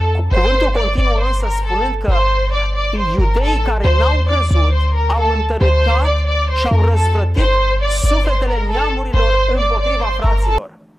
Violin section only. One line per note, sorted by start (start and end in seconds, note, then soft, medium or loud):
0.31 0.73 C5 loud
0.31 0.73 C6 medium
0.76 0.95 D5 medium
0.76 0.96 D6 medium
0.98 1.17 D5 medium
0.98 1.18 D6 medium
1.20 1.39 C5 medium
1.20 1.40 C6 medium
1.43 1.62 A#4 medium
1.43 1.62 A#5 medium
1.64 1.83 A4 loud
1.64 1.84 A5 medium
2.08 2.50 C5 loud
2.08 2.50 C6 medium
2.52 2.72 D5 medium
2.52 2.72 D6 medium
2.74 2.94 D5 medium
2.74 2.94 D6 medium
2.96 3.16 C5 medium
2.96 3.16 C6 medium
3.18 3.38 A#4 medium
3.18 3.38 A#5 medium
3.40 3.60 A4 loud
3.40 3.60 A5 medium
3.84 4.26 C5 loud
3.84 4.26 C6 loud
4.29 4.48 D5 medium
4.29 4.49 D6 medium
4.51 4.70 D5 medium
4.51 4.71 D6 medium
4.73 4.92 C5 medium
4.73 4.93 C6 medium
4.95 5.14 A#4 medium
4.95 5.15 A#5 medium
5.17 5.36 A4 medium
5.17 5.37 A5 medium
5.61 6.03 C5 loud
5.61 6.03 C6 medium
6.05 6.24 D5 medium
6.05 6.25 D6 medium
6.27 6.47 D5 medium
6.27 6.47 D6 medium
6.49 6.69 C5 medium
6.49 6.69 C6 medium
6.71 6.91 A#4 medium
6.71 6.91 A#5 medium
6.94 7.13 A4 loud
6.94 7.13 A5 medium
7.37 7.79 C5 loud
7.37 7.79 C6 medium
7.82 8.01 D5 medium
7.82 8.02 D6 medium
8.04 8.23 D5 loud
8.04 8.24 D6 medium
8.26 8.45 C5 medium
8.26 8.46 C6 medium
8.48 8.68 A#4 medium
8.48 8.68 A#5 medium
8.70 8.89 A4 loud
8.70 8.90 A5 medium
9.14 9.56 C5 loud
9.14 9.56 C6 medium
9.58 9.77 D5 medium
9.58 9.78 D6 medium
9.80 10.00 D5 medium
9.80 10.00 D6 medium
10.02 10.22 C5 medium
10.02 10.22 C6 medium
10.24 10.43 A#4 medium
10.24 10.44 A#5 medium
10.46 10.58 A4 loud
10.46 10.58 A5 medium